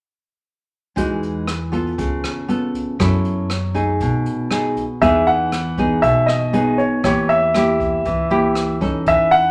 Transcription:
0.96 upright bass E2, nylon-string guitar E3 G#3 D#4 F#4, kick, closed hi-hat
1.23 closed hi-hat
1.48 cross-stick, closed hi-hat
1.72 nylon-string guitar B3 F4 A4, kick, closed hi-hat
1.98 upright bass C#2, nylon-string guitar C#3, kick, closed hi-hat
2.24 cross-stick, closed hi-hat
2.48 nylon-string guitar B3 F4 A4, closed hi-hat
2.74 kick, closed hi-hat
2.99 upright bass F#2, nylon-string guitar F#3 C#4 E4 A4, kick, cross-stick, closed hi-hat
3.25 closed hi-hat
3.50 cross-stick, closed hi-hat
3.74 nylon-string guitar A3 D#4 G#4, kick, closed hi-hat
4.00 upright bass B1, nylon-string guitar B2, kick, closed hi-hat
4.26 closed hi-hat
4.51 nylon-string guitar A3 D#4 G#4, cross-stick, closed hi-hat
4.76 kick, closed hi-hat
5.01 upright bass E2, nylon-string guitar E3 B3 D#4 G#4, grand piano E5, kick, closed hi-hat
5.27 grand piano F#5, closed hi-hat
5.52 cross-stick, closed hi-hat
5.78 nylon-string guitar B3 D#4 G#4, kick, closed hi-hat
6.02 upright bass B1, nylon-string guitar B2, grand piano E5, kick, closed hi-hat
6.26 grand piano D#5, cross-stick, closed hi-hat
6.53 nylon-string guitar B3 D#4 G#4, closed hi-hat
6.78 grand piano C#5, closed hi-hat
7.03 upright bass E2, nylon-string guitar E3 A#3 E4 G4, grand piano C#5, kick, cross-stick, closed hi-hat
7.29 grand piano E5, closed hi-hat
7.54 nylon-string guitar A#3 E4 G4, cross-stick, closed hi-hat
7.80 kick, closed hi-hat
8.05 upright bass C#2, nylon-string guitar E3, kick, closed hi-hat
8.30 nylon-string guitar A#3 E4 G4, closed hi-hat
8.55 cross-stick, closed hi-hat
8.81 nylon-string guitar C#4 D#4 A4, kick, closed hi-hat
9.06 upright bass E2, nylon-string guitar E3, grand piano E5, kick, closed hi-hat
9.31 grand piano F#5, closed hi-hat

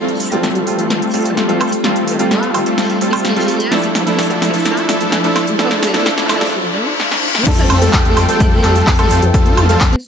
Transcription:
Already playing: supersaw synth G3 A3 C4 F4 A4, analog synth pad G3 A3 F4, riser
0.08 closed hi-hat
0.20 open hi-hat
0.31 grand piano G3 A3 C4 F4, supersaw synth G3 A3 C4 F4 A4, closed hi-hat
0.43 snare, closed hi-hat
0.55 closed hi-hat
0.66 grand piano G3 A3 C4 F4, open hi-hat
0.79 supersaw synth G3 A3 C4 F4 A4, closed hi-hat
0.90 snare, closed hi-hat
1.02 closed hi-hat
1.13 grand piano G3 A3 C4 F4, supersaw synth G3 A3 C4 F4 A4, open hi-hat
1.25 closed hi-hat
1.37 snare, closed hi-hat
1.48 grand piano G3 A3 C4 F4, supersaw synth G3 A3 C4 F4 A4, closed hi-hat
1.61 open hi-hat, high woodblock
1.72 closed hi-hat
1.83 grand piano G3 A3 C4 F4, supersaw synth G3 A3 C4 F4 A4, snare, closed hi-hat
1.96 closed hi-hat
2.08 open hi-hat
2.19 grand piano G3 A3 C4 F4, supersaw synth G3 A3 C4 F4 A4, closed hi-hat
2.31 snare, closed hi-hat
2.43 closed hi-hat
2.54 grand piano G3 A3 C4 F4, open hi-hat, high woodblock
2.66 supersaw synth G3 A3 C4 F4 A4, closed hi-hat
2.78 snare, closed hi-hat
2.90 closed hi-hat
3.01 grand piano G3 A3 C4 F4, supersaw synth G3 A3 C4 F4 A4, open hi-hat
3.13 closed hi-hat, high woodblock
3.25 snare, closed hi-hat
3.36 grand piano G3 A3 C4 F4, supersaw synth G3 A3 C4 F4 A4, closed hi-hat
3.48 open hi-hat
3.60 closed hi-hat
3.71 grand piano F3 A3 D4 E4, supersaw synth F3 A3 D4 E4 A4, analog synth pad F3 D4 E4, snare, closed hi-hat
3.83 closed hi-hat
3.95 snare, open hi-hat
4.06 grand piano F3 A3 D4 E4, supersaw synth F3 A3 D4 E4 A4, closed hi-hat
4.19 snare, closed hi-hat
4.30 closed hi-hat
4.41 grand piano F3 A3 D4 E4, snare, open hi-hat
4.54 supersaw synth F3 A3 D4 E4 A4, closed hi-hat
4.65 snare, closed hi-hat
4.77 closed hi-hat
4.88 grand piano F3 A3 D4 E4, supersaw synth F3 A3 D4 E4 A4, snare, open hi-hat
5.01 closed hi-hat
5.12 snare, closed hi-hat
5.23 grand piano F3 A3 D4 E4, supersaw synth F3 A3 D4 E4 A4, closed hi-hat
5.36 snare, open hi-hat, high woodblock
5.47 closed hi-hat
5.58 grand piano F3 A3 D4 E4, supersaw synth F3 A3 D4 E4 A4, snare, closed hi-hat
5.71 snare, closed hi-hat
5.83 snare, open hi-hat
5.94 grand piano F3 A3 D4 E4, supersaw synth F3 A3 D4 E4 A4, snare, closed hi-hat
6.06 snare, closed hi-hat
6.18 snare, closed hi-hat
6.29 grand piano F3 A3 D4 E4, snare, open hi-hat, high woodblock
6.41 supersaw synth F3 A3 D4 E4 A4, snare, closed hi-hat
6.53 reverse cymbal
7.00 snare
7.11 snare
7.35 snare
7.47 sub bass F2, analog synth pad F3 A4 G5, supersaw synth G3 A3 C4 F4 A4, grand piano A4, kick, closed hi-hat, crash
7.58 closed hi-hat
7.70 sub bass F2, open hi-hat, high woodblock
7.82 supersaw synth G3 A3 C4 F4 A4, grand piano A4, closed hi-hat
7.93 sub bass F2, kick, clap, closed hi-hat
8.05 sub bass F2, closed hi-hat
8.17 sub bass F2, open hi-hat, high woodblock
8.29 supersaw synth G3 A3 C4 F4 A4, grand piano A4, closed hi-hat
8.40 sub bass F2, kick, closed hi-hat
8.64 sub bass F2, supersaw synth G3 A3 C4 F4 A4, grand piano A4, clap, open hi-hat
8.76 closed hi-hat
8.87 sub bass F2, kick, clap, closed hi-hat
8.99 supersaw synth G3 A3 C4 F4 A4, grand piano A4, closed hi-hat, high woodblock
9.11 sub bass F2, open hi-hat
9.22 sub bass F2, closed hi-hat
9.34 sub bass F2, supersaw synth G3 A3 C4 F4 A4, grand piano A4, analog synth pad F5, kick, closed hi-hat
9.46 closed hi-hat
9.57 sub bass F2, open hi-hat, high woodblock
9.69 supersaw synth G3 A3 C4 F4 A4, grand piano A4, closed hi-hat
9.81 sub bass F2, kick, clap, closed hi-hat
9.93 sub bass F2, closed hi-hat

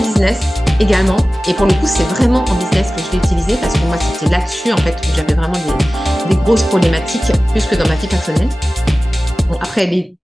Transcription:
Already playing: string machine D4 G4 A4 C5 F5, string section G4 C5 F5 A5, soft synth lead A5
0.04 closed hi-hat, cabasa
0.16 soft synth lead F5, kick, closed hi-hat, cabasa, shaker
0.30 closed hi-hat, cabasa
0.41 sub bass D2, open hi-hat, shaker
0.55 sub bass A#1, closed hi-hat, cabasa
0.67 soft synth lead G5, kick, snare, closed hi-hat, cabasa, shaker
0.81 cabasa
0.93 open hi-hat, shaker
1.06 closed hi-hat, cabasa
1.18 sub bass F1, string machine D#4 C5 F5, string section G4, soft synth lead A5, kick, closed hi-hat, cabasa, shaker
1.32 snare, cabasa
1.44 open hi-hat, shaker
1.58 sub bass D#1, synth stab A3 D#4 G4, closed hi-hat, cabasa
1.69 soft synth lead G5, kick, snare, closed hi-hat, cabasa, shaker
1.83 synth stab A3 D#4 G4, snare, cabasa
1.95 sub bass A1, synth stab A3 D#4 G4, open hi-hat, shaker
2.09 closed hi-hat, cabasa
2.21 soft synth lead A5, kick, closed hi-hat, cabasa, shaker
2.34 synth stab A3 D#4 G4, snare, cabasa
2.46 sub bass A1, open hi-hat, shaker
2.61 closed hi-hat, cabasa
2.72 soft synth lead F5, kick, snare, closed hi-hat, cabasa, shaker
2.87 cabasa
2.98 open hi-hat, shaker
3.12 sub bass F1, closed hi-hat, cabasa
3.23 string machine D5, soft synth lead G5, kick, closed hi-hat, cabasa, shaker
3.38 cabasa
3.49 soft synth lead F5, open hi-hat, shaker
3.63 sub bass D#1, synth stab A3 D#4 G4, snare, closed hi-hat, cabasa
3.75 soft synth lead F5, kick, snare, closed hi-hat, open hi-hat, cabasa
3.88 synth stab A3 D#4 G4, snare, cabasa
4.00 sub bass A1, synth stab A3 D#4 G4, soft synth lead G5, snare, open hi-hat, shaker
4.14 closed hi-hat, cabasa
4.26 soft synth lead A5, kick, closed hi-hat, cabasa, shaker
4.40 closed hi-hat, cabasa
4.52 open hi-hat, shaker
4.66 closed hi-hat, cabasa
4.77 soft synth lead F5, kick, snare, closed hi-hat, cabasa, shaker
4.92 cabasa
5.03 sub bass C2, open hi-hat, shaker
5.17 closed hi-hat, cabasa
5.29 sub bass A#1, string machine D4 A4 C5 F5, soft synth lead G5, kick, closed hi-hat, cabasa, shaker
5.42 snare, cabasa
5.49 string section C5 F5
5.54 open hi-hat, shaker
5.68 sub bass F1, synth stab A3 C4 D4 G4, closed hi-hat, cabasa
5.80 soft synth lead F5, string section A5, kick, snare, closed hi-hat, cabasa, shaker
5.93 synth stab A3 C4 D4 G4, snare, cabasa
6.05 sub bass D2, synth stab A3 C4 D4 G4, soft synth lead D5, open hi-hat, shaker
6.20 closed hi-hat, cabasa
6.31 kick, closed hi-hat, cabasa, shaker
6.44 synth stab A3 C4 D4 G4, snare, cabasa
6.57 sub bass D2, open hi-hat, shaker
6.71 closed hi-hat, cabasa
6.82 soft synth lead F5, kick, snare, closed hi-hat, cabasa, shaker
6.97 cabasa
7.08 open hi-hat, shaker
7.22 sub bass A#1, closed hi-hat, cabasa
7.34 kick, closed hi-hat, cabasa, shaker
7.48 cabasa
7.59 open hi-hat, shaker
7.73 sub bass F1, snare, closed hi-hat, cabasa
7.85 kick, snare, closed hi-hat, open hi-hat, cabasa
7.99 snare, cabasa
8.10 sub bass D2, snare, open hi-hat, shaker
8.25 closed hi-hat, cabasa
8.36 kick, closed hi-hat, cabasa, shaker
8.50 closed hi-hat, cabasa
8.62 sub bass D2, open hi-hat, shaker
8.76 sub bass A#1, closed hi-hat, cabasa
8.87 kick, snare, closed hi-hat, cabasa, shaker
9.02 cabasa
9.13 open hi-hat, shaker
9.27 closed hi-hat, cabasa
9.39 sub bass F1, kick, closed hi-hat, cabasa
9.53 cabasa
9.64 open hi-hat

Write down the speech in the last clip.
business également. Et pour le coup, c'est vraiment en business que je l'ai utilisé parce que moi, c'était là-dessus en fait où j'avais vraiment des, des grosses problématiques plus que dans ma vie personnelle. Bon, après,